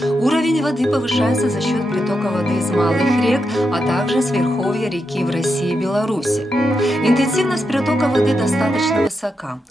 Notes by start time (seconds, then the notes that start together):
0.02 C#3 G#4
0.29 B3
0.43 C#3
0.83 G#2 G#4
1.10 G#2 G#3 B3
1.38 G#4
1.51 D#3
1.65 B3
1.91 C#3 F#4
2.32 G#2
2.46 B3
2.72 G#2 B3 G#4
2.91 C#4
3.00 B3
3.09 B3
3.13 G#2
3.28 G#3
3.54 G#2 B3 G#4
3.81 C#3 B3
4.09 G#4
4.21 C#3
4.36 B3
4.63 C#3 F#4
5.04 C#3
5.17 B3
5.44 C#3 G#4
5.71 B3
5.85 C#3
6.25 G#2 G#4
6.52 G#2 B3 C#4
6.71 B3
6.79 G#4
6.90 D#3 D#4
7.06 B3 C#4
7.26 B3
7.33 C#3 F#4
7.44 A3
7.57 A3
7.61 G#3
7.74 G#2
7.80 D#4
7.87 B3
7.98 B3
8.14 G#2 G#3 G#4
8.34 F#3
8.42 B3
8.53 G#2 C#4
8.71 D#4
8.90 E4
8.96 F#2 G#4